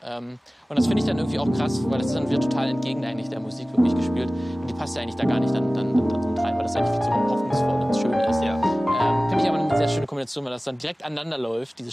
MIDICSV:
0, 0, Header, 1, 2, 480
1, 0, Start_track
1, 0, Tempo, 376884
1, 1053, Time_signature, 4, 2, 24, 8
1, 2971, Tempo, 365408
1, 7291, Tempo, 376412
1, 10651, Tempo, 365408
1, 13001, End_track
2, 0, Start_track
2, 0, Title_t, "Upright piano"
2, 0, Program_c, 0, 0
2, 984, Note_on_c, 0, 41, 43
2, 1033, Note_on_c, 0, 46, 41
2, 1072, Note_on_c, 0, 50, 43
2, 1116, Note_on_c, 0, 57, 50
2, 1822, Note_off_c, 0, 46, 0
2, 1841, Note_on_c, 0, 46, 33
2, 1864, Note_on_c, 0, 48, 30
2, 1874, Note_on_c, 0, 55, 38
2, 2343, Note_on_c, 0, 58, 34
2, 2510, Note_on_c, 0, 60, 35
2, 2587, Note_off_c, 0, 58, 0
2, 2658, Note_on_c, 0, 62, 35
2, 2794, Note_off_c, 0, 60, 0
2, 2820, Note_on_c, 0, 65, 44
2, 2900, Note_off_c, 0, 62, 0
2, 2922, Note_off_c, 0, 48, 0
2, 2937, Note_off_c, 0, 41, 0
2, 2941, Note_on_c, 0, 48, 43
2, 2965, Note_off_c, 0, 46, 0
2, 2965, Note_on_c, 0, 58, 39
2, 2981, Note_off_c, 0, 50, 0
2, 2982, Note_off_c, 0, 55, 0
2, 2989, Note_on_c, 0, 62, 38
2, 3004, Note_off_c, 0, 57, 0
2, 3008, Note_on_c, 0, 63, 44
2, 3060, Note_off_c, 0, 65, 0
2, 4866, Note_on_c, 0, 41, 44
2, 4876, Note_off_c, 0, 48, 0
2, 4885, Note_on_c, 0, 53, 43
2, 4888, Note_off_c, 0, 58, 0
2, 4900, Note_off_c, 0, 62, 0
2, 4910, Note_off_c, 0, 63, 0
2, 4917, Note_on_c, 0, 58, 45
2, 4936, Note_on_c, 0, 63, 53
2, 6767, Note_on_c, 0, 48, 48
2, 6794, Note_off_c, 0, 41, 0
2, 6794, Note_on_c, 0, 55, 42
2, 6801, Note_off_c, 0, 58, 0
2, 6804, Note_off_c, 0, 53, 0
2, 6818, Note_off_c, 0, 63, 0
2, 6820, Note_on_c, 0, 58, 44
2, 6837, Note_on_c, 0, 63, 53
2, 7703, Note_on_c, 0, 41, 39
2, 7747, Note_off_c, 0, 48, 0
2, 7755, Note_on_c, 0, 53, 34
2, 7760, Note_off_c, 0, 55, 0
2, 7773, Note_off_c, 0, 58, 0
2, 7781, Note_off_c, 0, 63, 0
2, 7803, Note_on_c, 0, 57, 35
2, 7845, Note_on_c, 0, 63, 44
2, 8255, Note_on_c, 0, 77, 61
2, 8706, Note_off_c, 0, 77, 0
2, 8707, Note_off_c, 0, 41, 0
2, 8733, Note_off_c, 0, 53, 0
2, 8738, Note_on_c, 0, 79, 74
2, 8751, Note_on_c, 0, 34, 62
2, 8751, Note_on_c, 0, 74, 53
2, 8757, Note_off_c, 0, 57, 0
2, 8778, Note_off_c, 0, 63, 0
2, 9060, Note_on_c, 0, 80, 76
2, 9063, Note_off_c, 0, 79, 0
2, 9162, Note_off_c, 0, 34, 0
2, 9198, Note_on_c, 0, 82, 72
2, 9211, Note_off_c, 0, 80, 0
2, 9229, Note_on_c, 0, 58, 41
2, 9231, Note_on_c, 0, 56, 46
2, 9237, Note_on_c, 0, 60, 39
2, 9241, Note_on_c, 0, 62, 49
2, 9555, Note_off_c, 0, 58, 0
2, 9556, Note_off_c, 0, 56, 0
2, 9559, Note_off_c, 0, 60, 0
2, 9561, Note_off_c, 0, 62, 0
2, 9654, Note_off_c, 0, 74, 0
2, 9654, Note_off_c, 0, 82, 0
2, 9691, Note_on_c, 0, 80, 77
2, 9708, Note_on_c, 0, 74, 56
2, 9712, Note_on_c, 0, 29, 58
2, 10119, Note_off_c, 0, 29, 0
2, 10184, Note_on_c, 0, 56, 47
2, 10184, Note_on_c, 0, 60, 40
2, 10185, Note_on_c, 0, 58, 43
2, 10188, Note_on_c, 0, 62, 50
2, 10485, Note_on_c, 0, 79, 77
2, 10505, Note_on_c, 0, 73, 60
2, 10507, Note_off_c, 0, 80, 0
2, 10508, Note_off_c, 0, 56, 0
2, 10508, Note_off_c, 0, 58, 0
2, 10508, Note_off_c, 0, 60, 0
2, 10510, Note_off_c, 0, 62, 0
2, 10605, Note_off_c, 0, 74, 0
2, 10670, Note_on_c, 0, 39, 65
2, 11081, Note_off_c, 0, 39, 0
2, 11137, Note_on_c, 0, 82, 89
2, 11149, Note_on_c, 0, 53, 43
2, 11154, Note_off_c, 0, 79, 0
2, 11155, Note_on_c, 0, 61, 42
2, 11156, Note_on_c, 0, 63, 52
2, 11159, Note_on_c, 0, 55, 43
2, 11207, Note_off_c, 0, 82, 0
2, 11406, Note_off_c, 0, 73, 0
2, 11457, Note_on_c, 0, 84, 92
2, 11473, Note_off_c, 0, 53, 0
2, 11476, Note_off_c, 0, 61, 0
2, 11476, Note_off_c, 0, 63, 0
2, 11478, Note_off_c, 0, 55, 0
2, 11607, Note_off_c, 0, 84, 0
2, 11626, Note_on_c, 0, 82, 91
2, 11630, Note_on_c, 0, 34, 64
2, 11643, Note_on_c, 0, 79, 64
2, 12037, Note_off_c, 0, 34, 0
2, 12044, Note_off_c, 0, 79, 0
2, 12064, Note_on_c, 0, 79, 85
2, 12066, Note_off_c, 0, 82, 0
2, 12091, Note_on_c, 0, 55, 43
2, 12093, Note_on_c, 0, 53, 47
2, 12101, Note_on_c, 0, 61, 45
2, 12106, Note_on_c, 0, 63, 51
2, 12423, Note_off_c, 0, 55, 0
2, 12424, Note_off_c, 0, 53, 0
2, 12428, Note_off_c, 0, 61, 0
2, 12431, Note_off_c, 0, 63, 0
2, 12524, Note_off_c, 0, 79, 0
2, 12552, Note_on_c, 0, 77, 79
2, 12557, Note_on_c, 0, 34, 67
2, 12571, Note_on_c, 0, 74, 57
2, 12978, Note_off_c, 0, 34, 0
2, 13001, Note_off_c, 0, 74, 0
2, 13001, Note_off_c, 0, 77, 0
2, 13001, End_track
0, 0, End_of_file